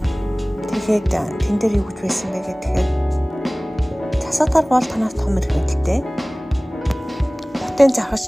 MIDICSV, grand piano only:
0, 0, Header, 1, 2, 480
1, 0, Start_track
1, 0, Tempo, 681818
1, 30, Time_signature, 4, 2, 24, 8
1, 5750, End_track
2, 0, Start_track
2, 0, Title_t, "Grand piano"
2, 0, Program_c, 0, 0
2, 0, Control_c, 0, 64, 127
2, 0, Note_on_c, 0, 54, 91
2, 0, Note_on_c, 0, 57, 83
2, 0, Note_on_c, 0, 61, 81
2, 0, Note_on_c, 0, 64, 78
2, 0, Note_on_c, 0, 66, 107
2, 14, Note_off_c, 0, 54, 0
2, 14, Note_on_c, 0, 54, 87
2, 22, Note_off_c, 0, 57, 0
2, 22, Note_on_c, 0, 57, 81
2, 29, Note_off_c, 0, 61, 0
2, 29, Note_on_c, 0, 61, 76
2, 37, Note_off_c, 0, 64, 0
2, 37, Note_on_c, 0, 64, 78
2, 44, Note_on_c, 0, 68, 95
2, 292, Note_off_c, 0, 54, 0
2, 295, Note_off_c, 0, 57, 0
2, 299, Note_off_c, 0, 61, 0
2, 303, Note_off_c, 0, 64, 0
2, 307, Note_off_c, 0, 68, 0
2, 407, Note_on_c, 0, 54, 84
2, 414, Note_on_c, 0, 57, 80
2, 421, Note_on_c, 0, 61, 76
2, 429, Note_on_c, 0, 64, 80
2, 437, Note_on_c, 0, 69, 109
2, 737, Note_off_c, 0, 54, 0
2, 741, Note_off_c, 0, 57, 0
2, 744, Note_off_c, 0, 61, 0
2, 748, Note_off_c, 0, 64, 0
2, 752, Note_off_c, 0, 69, 0
2, 897, Note_on_c, 0, 54, 88
2, 905, Note_on_c, 0, 57, 82
2, 912, Note_on_c, 0, 61, 83
2, 920, Note_on_c, 0, 64, 79
2, 927, Note_on_c, 0, 68, 99
2, 1468, Note_on_c, 0, 83, 64
2, 1472, Note_on_c, 0, 78, 55
2, 1597, Note_off_c, 0, 54, 0
2, 1601, Note_off_c, 0, 57, 0
2, 1605, Note_off_c, 0, 61, 0
2, 1608, Note_off_c, 0, 64, 0
2, 1611, Note_off_c, 0, 83, 0
2, 1612, Note_off_c, 0, 68, 0
2, 1613, Note_off_c, 0, 78, 0
2, 1622, Note_on_c, 0, 81, 74
2, 1626, Note_on_c, 0, 76, 58
2, 1706, Note_off_c, 0, 81, 0
2, 1708, Note_off_c, 0, 76, 0
2, 1719, Note_on_c, 0, 78, 79
2, 1723, Note_on_c, 0, 73, 65
2, 1858, Note_off_c, 0, 78, 0
2, 1858, Note_on_c, 0, 76, 68
2, 1859, Note_off_c, 0, 73, 0
2, 1863, Note_on_c, 0, 71, 56
2, 1937, Note_on_c, 0, 52, 91
2, 1944, Note_on_c, 0, 59, 80
2, 1951, Note_on_c, 0, 61, 86
2, 1958, Control_c, 0, 64, 0
2, 1959, Note_on_c, 0, 63, 76
2, 1963, Note_off_c, 0, 66, 0
2, 1967, Note_on_c, 0, 68, 106
2, 2062, Control_c, 0, 64, 127
2, 2087, Note_off_c, 0, 76, 0
2, 2089, Note_off_c, 0, 71, 0
2, 2213, Note_off_c, 0, 52, 0
2, 2217, Note_off_c, 0, 59, 0
2, 2220, Note_off_c, 0, 61, 0
2, 2224, Note_off_c, 0, 63, 0
2, 2228, Note_off_c, 0, 68, 0
2, 2326, Note_on_c, 0, 52, 85
2, 2334, Note_on_c, 0, 59, 82
2, 2341, Note_on_c, 0, 61, 85
2, 2349, Note_on_c, 0, 63, 83
2, 2356, Note_on_c, 0, 66, 80
2, 2383, Note_off_c, 0, 66, 0
2, 2402, Note_on_c, 0, 68, 91
2, 2657, Note_off_c, 0, 52, 0
2, 2660, Note_off_c, 0, 59, 0
2, 2664, Note_off_c, 0, 61, 0
2, 2668, Note_off_c, 0, 63, 0
2, 2695, Note_off_c, 0, 68, 0
2, 2806, Note_on_c, 0, 52, 88
2, 2814, Note_on_c, 0, 59, 87
2, 2822, Note_on_c, 0, 61, 86
2, 2829, Note_on_c, 0, 63, 83
2, 2836, Note_on_c, 0, 66, 101
2, 3512, Note_off_c, 0, 52, 0
2, 3516, Note_off_c, 0, 59, 0
2, 3519, Note_off_c, 0, 61, 0
2, 3523, Note_off_c, 0, 63, 0
2, 3527, Note_off_c, 0, 66, 0
2, 3857, Note_on_c, 0, 52, 86
2, 3865, Note_on_c, 0, 59, 83
2, 3872, Note_on_c, 0, 61, 85
2, 3880, Note_on_c, 0, 63, 79
2, 3887, Note_on_c, 0, 66, 102
2, 4133, Note_off_c, 0, 52, 0
2, 4137, Note_off_c, 0, 59, 0
2, 4140, Note_off_c, 0, 61, 0
2, 4144, Note_off_c, 0, 63, 0
2, 4148, Note_off_c, 0, 66, 0
2, 4235, Note_on_c, 0, 52, 82
2, 4242, Note_on_c, 0, 59, 84
2, 4250, Note_on_c, 0, 61, 79
2, 4257, Note_on_c, 0, 63, 80
2, 4265, Note_on_c, 0, 68, 100
2, 4571, Note_off_c, 0, 52, 0
2, 4574, Note_off_c, 0, 59, 0
2, 4578, Note_off_c, 0, 61, 0
2, 4582, Note_off_c, 0, 63, 0
2, 4586, Note_off_c, 0, 68, 0
2, 4720, Note_on_c, 0, 52, 85
2, 4728, Note_on_c, 0, 59, 81
2, 4735, Note_on_c, 0, 61, 78
2, 4742, Note_on_c, 0, 63, 86
2, 4750, Note_on_c, 0, 70, 74
2, 4779, Note_off_c, 0, 70, 0
2, 4796, Note_on_c, 0, 71, 106
2, 5429, Note_off_c, 0, 52, 0
2, 5433, Note_off_c, 0, 59, 0
2, 5436, Note_off_c, 0, 61, 0
2, 5440, Note_off_c, 0, 63, 0
2, 5466, Note_off_c, 0, 71, 0
2, 5750, End_track
0, 0, End_of_file